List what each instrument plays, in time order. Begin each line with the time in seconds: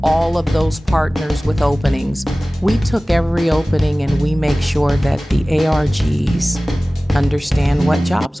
0.05 fingered electric bass F1, snare, closed hi-hat
0.20 snare
0.33 closed hi-hat
0.47 fingered electric bass G#1, kick, snare
0.60 kick, closed hi-hat
0.74 closed hi-hat
0.87 fingered electric bass F1, kick, closed hi-hat
1.15 snare, closed hi-hat
1.30 kick, snare, closed hi-hat
1.43 fingered electric bass G#1, closed hi-hat
1.58 kick, snare
1.71 closed hi-hat
1.85 fingered electric bass C2, kick, snare, closed hi-hat
1.98 closed hi-hat
2.26 fingered electric bass F1, snare, closed hi-hat
2.41 snare, closed hi-hat
2.54 closed hi-hat
2.68 fingered electric bass G#1, kick, snare
2.82 kick, closed hi-hat
2.96 closed hi-hat
3.10 fingered electric bass F1, kick, closed hi-hat
3.37 snare, closed hi-hat
3.52 kick, snare, closed hi-hat
3.64 fingered electric bass G1, closed hi-hat
3.79 kick, snare
3.92 closed hi-hat
4.07 fingered electric bass A#1, snare
4.19 closed hi-hat
4.48 fingered electric bass F1, snare, closed hi-hat
4.62 snare
4.75 closed hi-hat
4.89 fingered electric bass G1, kick, snare
5.02 kick, snare, closed hi-hat
5.17 snare, closed hi-hat
5.30 fingered electric bass F1, kick, closed hi-hat
5.58 snare, closed hi-hat
5.72 kick, snare, closed hi-hat
5.86 fingered electric bass G1, closed hi-hat
6.00 kick, snare
6.13 closed hi-hat
6.27 fingered electric bass A#1, kick, snare, closed hi-hat
6.40 closed hi-hat
6.55 snare
6.68 fingered electric bass F1, snare, closed hi-hat
6.81 closed hi-hat
6.95 closed hi-hat
7.10 fingered electric bass G1, kick, snare
7.23 kick, closed hi-hat
7.38 closed hi-hat
7.51 fingered electric bass F1, kick, crash
7.65 fingered electric bass F1, kick
7.79 fingered electric bass F2, snare, closed hi-hat
7.93 snare, closed hi-hat
8.06 closed hi-hat
8.20 snare, closed hi-hat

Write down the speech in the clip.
all of those partners with openings. We took every opening and we make sure that the ARGs understand what jobs